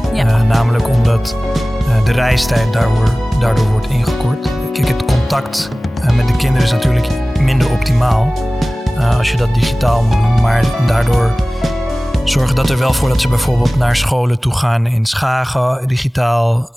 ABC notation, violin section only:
X:1
M:4/4
L:1/16
Q:1/4=119
K:F#m
V:1 name="Violin section"
[Aa]8 [cc']8 | [Bb]16 | [Ff]2 z [Ff]2 z [Ff]2 [Gg]2 z6 | [Bb]8 [Gg]8 |
[Aa]16 | [dd']8- [dd']2 [cc']6 | [Bb]16 |]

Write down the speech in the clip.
Ja. namelijk omdat de reistijd daardoor, daardoor wordt ingekort. Kijk, het contact met de kinderen is natuurlijk minder optimaal als je dat digitaal moet doen. Maar daardoor zorgen dat er wel voor dat ze bijvoorbeeld naar scholen toe gaan in Schagen, digitaal,